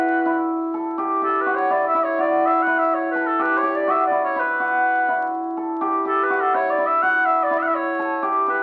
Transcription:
0.00 0.25 E4 medium
0.00 1.04 F#4 soft
0.00 0.73 A4 soft
0.00 0.51 B4 medium
0.26 1.70 E4 medium
0.74 3.15 A4 medium
0.98 1.21 G4 medium
1.22 1.52 G4 soft
1.22 1.42 A4 medium
1.41 1.57 B4 medium
1.46 2.18 F#4 medium
1.56 1.72 C#5 medium
1.70 1.94 E4 medium
1.70 1.87 D5 medium
1.87 2.05 E5 medium
1.94 2.66 E4 medium
2.04 2.22 C#5 medium
2.18 3.45 F#4 medium
2.18 2.47 D5 medium
2.46 2.64 E5 medium
2.62 2.80 F#5 medium
2.67 4.11 E4 medium
2.78 2.95 E5 medium
2.94 3.09 C#5 medium
3.11 3.28 B4 medium
3.15 5.57 A4 soft
3.26 3.43 A4 medium
3.39 3.62 G4 medium
3.39 3.59 B4 medium
3.58 3.76 C#5 medium
3.63 3.94 G4 medium
3.75 3.92 D5 medium
3.88 4.59 F#4 medium
3.88 4.05 E5 medium
4.06 4.20 D5 medium
4.11 4.35 E4 medium
4.24 4.41 C#5 medium
4.36 5.08 E4 medium
4.36 5.35 B4 medium
4.60 5.87 F#4 medium
5.08 6.54 E4 medium
5.57 7.99 A4 soft
5.81 6.05 G4 medium
6.05 6.36 G4 medium
6.05 6.25 A4 medium
6.23 6.42 B4 medium
6.30 7.02 F#4 medium
6.41 6.57 A4 medium
6.54 6.78 E4 medium
6.54 6.72 C#5 medium
6.70 6.88 D5 medium
6.78 7.50 E4 medium
6.86 7.04 E5 medium
7.02 8.29 F#4 medium
7.02 7.27 F#5 medium
7.25 7.44 E5 medium
7.43 7.59 D5 medium
7.51 8.63 E4 medium
7.58 7.64 E5 medium
7.62 7.68 F#5 medium
7.67 7.76 E5 medium
7.75 8.23 C#5 medium
7.99 8.63 A4 medium
8.23 8.47 G4 medium
8.47 8.63 G4 medium
8.47 8.63 B4 medium

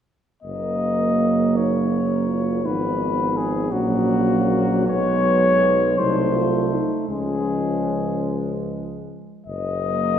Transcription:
0.43 2.66 F#1 soft
0.43 2.60 F#3 soft
0.43 1.57 A#3 soft
0.43 2.60 A#3 soft
0.43 1.58 D#5 medium
1.56 1.94 D#4 soft
1.56 2.67 C#5 soft
1.93 2.30 C#4 soft
2.28 2.66 F4 soft
2.64 3.72 G#1 soft
2.64 3.72 F3 soft
2.64 3.70 B3 soft
2.64 3.72 D#4 soft
2.64 3.38 B4 medium
3.37 3.73 G#4 soft
3.70 4.89 A#1 soft
3.70 6.81 F#3 soft
3.70 4.87 A#3 soft
3.70 4.86 C#4 soft
3.70 4.87 F#4 medium
4.86 5.97 B1 soft
4.86 5.96 G#3 soft
4.86 6.00 B3 medium
4.86 6.00 C#5 medium
5.98 6.79 C2 soft
5.98 7.07 A3 soft
5.98 6.35 D#4 soft
5.98 6.81 C5 medium
6.34 6.72 F4 soft
6.71 7.09 D#4 soft
7.09 9.08 C#2 soft
7.09 9.08 F3 soft
7.09 9.12 G#3 soft
7.09 8.83 C#4 soft
7.09 8.23 G#4 soft
9.46 10.18 F#1 soft
9.46 10.18 D#5 medium
9.84 10.18 F#3 soft
9.84 10.18 A#3 soft

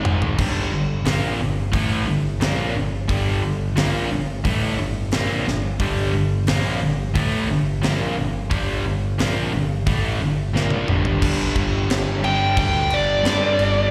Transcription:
0.00 0.36 G#2 medium
0.00 0.37 D#3 medium
0.00 0.38 G#3 medium
0.05 0.35 G#1 medium
0.05 mid tom loud
0.22 floor tom medium
0.37 0.70 G1 loud
0.37 0.71 G2 medium
0.37 0.71 D3 loud
0.37 0.72 G3 loud
0.37 kick medium
0.37 crash loud
0.72 1.04 G1 medium
0.72 1.00 G2 medium
0.72 1.00 D3 medium
1.05 1.38 A#1 loud
1.05 1.38 A#2 medium
1.05 1.39 F3 medium
1.05 1.39 A#3 loud
1.05 snare medium
1.05 open hi-hat medium
1.40 1.71 G1 medium
1.40 1.67 G2 medium
1.40 1.67 D3 medium
1.72 2.05 A1 medium
1.72 2.06 A2 loud
1.72 2.06 E3 medium
1.72 2.07 A3 loud
1.72 kick loud
1.72 open hi-hat medium
2.06 2.39 G1 medium
2.06 2.34 G2 medium
2.06 2.34 D3 medium
2.40 2.73 A#1 medium
2.40 2.74 A#2 medium
2.40 2.74 F3 medium
2.40 2.74 A#3 loud
2.40 snare loud
2.40 open hi-hat soft
2.74 3.07 G1 medium
2.74 3.02 G2 medium
2.74 3.02 D3 medium
3.08 3.41 G1 medium
3.08 3.41 G2 medium
3.08 3.41 D3 loud
3.08 3.42 G3 loud
3.08 kick medium
3.08 open hi-hat medium
3.42 3.75 G1 medium
3.42 3.70 G2 medium
3.42 3.70 D3 medium
3.76 4.09 A#1 loud
3.76 4.09 A#2 medium
3.76 4.10 F3 medium
3.76 4.10 A#3 loud
3.76 snare loud
3.76 open hi-hat medium
4.10 4.42 G1 medium
4.10 4.38 G2 medium
4.10 4.38 D3 medium
4.44 4.76 A1 medium
4.44 4.77 A2 medium
4.44 4.78 E3 loud
4.44 4.78 A3 loud
4.44 kick loud
4.44 open hi-hat medium
4.78 5.10 G1 medium
4.78 5.05 G2 medium
4.78 5.06 D3 medium
5.12 5.44 A#1 medium
5.12 5.45 A#2 medium
5.12 5.45 F3 medium
5.12 5.46 A#3 loud
5.12 snare loud
5.12 open hi-hat medium
5.46 5.78 G1 medium
5.46 5.73 G2 medium
5.46 5.73 D3 medium
5.46 snare soft
5.80 6.11 G1 loud
5.80 6.12 G2 loud
5.80 6.12 D3 loud
5.80 6.13 G3 loud
5.80 kick loud
5.80 open hi-hat medium
6.13 6.46 G1 medium
6.13 6.41 G2 medium
6.13 6.41 D3 medium
6.47 6.80 A#1 medium
6.47 6.80 A#2 medium
6.47 6.81 F3 loud
6.47 6.81 A#3 loud
6.47 snare loud
6.47 open hi-hat medium
6.82 7.13 G1 medium
6.82 7.09 G2 medium
6.82 7.09 D3 medium
7.15 7.47 A1 medium
7.15 7.48 A2 loud
7.15 7.48 E3 medium
7.15 7.49 A3 medium
7.15 kick loud
7.15 open hi-hat medium
7.49 7.81 G1 medium
7.49 7.76 G2 medium
7.49 7.77 D3 medium
7.82 8.15 A#1 medium
7.82 8.15 A#2 loud
7.82 8.16 F3 medium
7.82 8.16 A#3 loud
7.82 snare loud
7.82 open hi-hat medium
8.17 8.49 G1 medium
8.17 8.44 G2 medium
8.17 8.44 D3 medium
8.50 8.83 G1 loud
8.50 8.83 G2 medium
8.50 8.84 D3 medium
8.50 8.84 G3 loud
8.50 kick loud
8.50 open hi-hat medium
8.85 9.17 G1 medium
8.85 9.12 G2 medium
8.85 9.12 D3 medium
9.19 9.51 A#1 medium
9.19 9.52 A#2 medium
9.19 9.52 F3 medium
9.19 9.52 A#3 loud
9.19 snare loud
9.19 open hi-hat medium
9.52 9.84 G1 medium
9.52 9.79 G2 medium
9.52 9.80 D3 medium
9.86 10.18 A1 medium
9.86 10.19 A2 loud
9.86 10.20 E3 loud
9.86 10.20 A3 loud
9.86 kick loud
9.86 open hi-hat medium
10.20 10.52 G1 medium
10.20 10.48 G2 medium
10.20 10.48 D3 medium
10.53 10.86 A#1 medium
10.53 10.87 A#2 medium
10.53 10.87 F3 medium
10.53 10.88 A#3 loud
10.53 snare medium
10.70 high tom medium
10.87 11.20 G1 loud
10.87 11.18 G2 medium
10.87 11.21 D3 medium
10.87 11.21 G3 loud
10.87 mid tom medium
11.05 floor tom medium
11.19 11.52 G1 loud
11.19 12.25 G2 medium
11.19 12.22 D3 loud
11.19 kick loud
11.19 crash loud
11.19 crash medium
11.23 12.22 G3 medium
11.56 11.86 G1 loud
11.56 kick medium
11.56 crash medium
11.89 12.19 G1 loud
11.89 snare loud
11.89 crash medium
12.22 12.53 G1 medium
12.22 13.22 G2 medium
12.22 13.23 D3 medium
12.22 13.26 G3 medium
12.22 12.58 G5 loud
12.22 crash medium
12.57 12.87 D2 medium
12.57 12.93 G5 loud
12.57 kick loud
12.57 crash medium
12.90 13.21 G1 medium
12.90 13.90 D5 loud
12.90 crash medium
13.23 13.90 G2 medium
13.23 13.55 G2 medium
13.23 13.91 D3 medium
13.23 13.91 G3 medium
13.23 snare loud
13.23 crash medium
13.59 13.89 G1 medium
13.59 crash medium

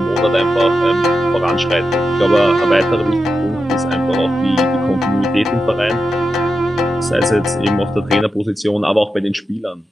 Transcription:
0.00 5.47 F1 medium
0.00 1.72 F4 loud
0.16 0.34 F3 medium
0.16 0.35 C4 medium
0.39 0.56 F3 medium
0.39 0.57 C4 medium
0.60 0.96 F3 medium
0.60 0.96 C4 medium
1.04 1.40 F3 loud
1.04 1.40 C4 loud
1.48 1.66 F3 medium
1.48 1.67 C4 medium
1.70 1.88 F3 medium
1.70 1.89 C4 medium
1.70 3.07 F4 loud
1.92 2.28 F3 medium
1.92 2.28 C4 medium
2.36 2.54 F3 medium
2.36 2.55 C4 medium
2.58 2.76 F3 medium
2.58 2.77 C4 medium
2.81 3.16 F3 medium
2.81 3.17 C4 medium
3.05 3.52 D#4 medium
3.25 3.61 F3 medium
3.25 3.61 C4 medium
3.50 5.49 C4 medium
3.70 3.87 F3 medium
3.70 3.88 C4 medium
3.91 4.09 F3 medium
3.91 4.10 C4 medium
4.13 4.49 F3 medium
4.13 4.49 C4 medium
4.58 4.93 F3 loud
4.58 4.94 C4 loud
5.02 5.20 F3 medium
5.02 5.20 C4 medium
5.24 5.42 F3 medium
5.24 5.42 C4 medium
5.45 8.21 F1 medium
5.45 5.81 F3 medium
5.45 5.82 C4 medium
5.45 7.83 F4 medium
5.90 6.08 F3 medium
5.90 6.08 C4 medium
6.12 6.30 F3 medium
6.12 6.30 C4 medium
6.34 6.70 F3 medium
6.34 6.70 C4 medium
6.78 7.14 F3 medium
6.78 7.14 C4 medium
7.22 7.40 F3 loud
7.22 7.41 C4 medium
7.44 7.62 F3 medium
7.44 7.63 C4 medium
7.66 8.02 F3 medium
7.66 8.03 C4 medium
8.11 8.21 F3 loud
8.11 8.21 C4 loud

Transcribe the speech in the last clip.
Monat einfach ähm, voranschreitet. Ich glaube, ein weiterer wichtiger Punkt ist einfach auch die, die Kontinuität im Verein, sei es jetzt eben auf der Trainerposition, aber auch bei den Spielern.